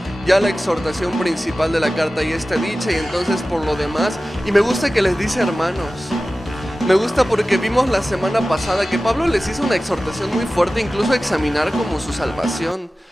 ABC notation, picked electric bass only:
X:1
M:4/4
L:1/8
Q:1/4=170
K:Bmix
V:1 name="Picked electric bass" clef=bass
B,,,2 B,,,2 B,,, B,,, B,,,2 | B,,, B,,, B,,,2 B,,, B,,, B,,, B,,, | =D,, D,, B,,,2 D,,2 D,, D,, | B,,, B,,, B,,, =C,, ^C,, C,, C,, C,, |
=D,, D,, B,,,2 D,,2 D,, A,,, | B,,, B,,, B,,, =C,, ^C,, C,, C,, C,, | =D,, D,, B,,,2 D,,2 D,, D,, | B,,, B,,, B,,, B,,, C,, C,, C,, C,, |
=D,, D,, B,,,2 D,,2 D,, D,, |]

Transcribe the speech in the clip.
ya la exhortación principal de la carta ya está dicha y entonces por lo demás, y me gusta que les dice hermanos, me gusta porque vimos la semana pasada que Pablo les hizo una exhortación muy fuerte, incluso a examinar como su salvación.